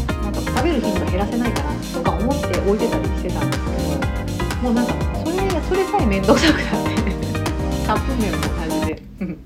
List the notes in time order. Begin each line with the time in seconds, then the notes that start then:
0.09 F3 G#3 C4 D#4 F4 G#4 A#4 D#5, kick, closed hi-hat
0.22 A#3, closed hi-hat
0.33 D#4, open hi-hat
0.46 D#2 F4 G#4 A#4 C5, open hi-hat
0.58 G#1 G#3, kick, clap, closed hi-hat
0.71 A#3, closed hi-hat
0.82 F3 G#3 C4 D#4, muted fingered electric bass stroke, open hi-hat
0.96 F2 F4 G#4 A#4 D#5, closed hi-hat
1.07 G#3, kick, closed hi-hat
1.20 A#2 A#3, closed hi-hat
1.32 D#4, open hi-hat
1.45 A#1 F4 G#4 A#4 C5, closed hi-hat
1.56 G#3, kick, clap, closed hi-hat
1.69 A#1 A#3, closed hi-hat
1.81 D#4, open hi-hat
1.94 F4, closed hi-hat
2.05 D#2 F3 G3 A#3 D#4 G4 A#4 D5, kick, closed hi-hat
2.19 A#3, closed hi-hat
2.30 D4, open hi-hat
2.43 G2 D#4 G4 A#4 D5, closed hi-hat
2.54 A#1 G3, kick, clap, closed hi-hat
2.67 A#3, closed hi-hat
2.79 F3 G3 A#3 D4 D#4, muted fingered electric bass stroke, open hi-hat
2.92 A#1 D#4 G4 A#4 D5, closed hi-hat
3.04 G3, kick, closed hi-hat
3.17 A#3, closed hi-hat
3.29 A#1 D4, open hi-hat
3.41 C3 D#4 G4 A#4 D5, closed hi-hat
3.53 G3, kick, clap, closed hi-hat
3.66 F3 G3 A#3 C4, kick, closed hi-hat
3.78 D#2 D4, open hi-hat
3.91 D#4, closed hi-hat
4.02 G1 F3 G3 G#3 B3 D4 F4 G4 G#4 B4, kick, closed hi-hat
4.15 G#3, closed hi-hat
4.28 B3, open hi-hat
4.39 B1 F4 G4 G#4 B4, open hi-hat
4.51 G3, kick, clap, closed hi-hat
4.65 G#3, closed hi-hat
4.75 F3 G#3 B3 D4, muted fingered electric bass stroke, open hi-hat
4.89 D2 D4 F4 G4 G#4 B4, closed hi-hat
5.01 G3, kick, closed hi-hat
5.14 G2 G#3, closed hi-hat
5.25 B3, open hi-hat
5.38 G1 D4 F4 G4 G#4 B4, closed hi-hat
5.50 G3, kick, clap, closed hi-hat
5.62 G1 G#3, closed hi-hat
5.74 C4 D#4 G4 A#4 C5, open hi-hat
5.87 D#4, closed hi-hat
5.98 C2 D#3 G3 A#3 D5, kick, closed hi-hat
6.12 A#3, closed hi-hat
6.23 C4, open hi-hat
6.37 F2 D#4 G4 A#4 C5, kick
6.48 A#1 G3, kick, clap, closed hi-hat
6.61 A#3, closed hi-hat
6.72 D#3 G3 A#3 C4 D#4, muted fingered electric bass stroke, open hi-hat
6.86 G2 D#4 G4 A#4 C5, closed hi-hat
6.97 G3, kick, clap, closed hi-hat
7.10 A#3, closed hi-hat
7.22 G2 C4, open hi-hat
7.35 G2 D#4 G4 A#4 D#5, closed hi-hat
7.46 G3 A#4, kick, clap, closed hi-hat
7.59 D#3 G3 A#3 C4, kick, closed hi-hat
7.71 C2 C4, open hi-hat
7.84 D#4, closed hi-hat
7.95 A#1 F3 G#3 C4 D#4 F4 G#4 A#4 D#5, kick, closed hi-hat, crash, shaker
8.09 A#3, closed hi-hat, shaker
8.20 D#4, open hi-hat, muted conga, shaker
8.33 D#2 F4 G#4 A#4 D5, open hi-hat, shaker
8.43 G#1 G#3, kick, clap, closed hi-hat, muted conga, shaker
8.58 A#3, closed hi-hat, shaker
8.69 F3 G#3 C4 D#4, muted fingered electric bass stroke, open hi-hat, shaker
8.82 F2 F4 G#4 A#4 D#5, closed hi-hat, muted conga, shaker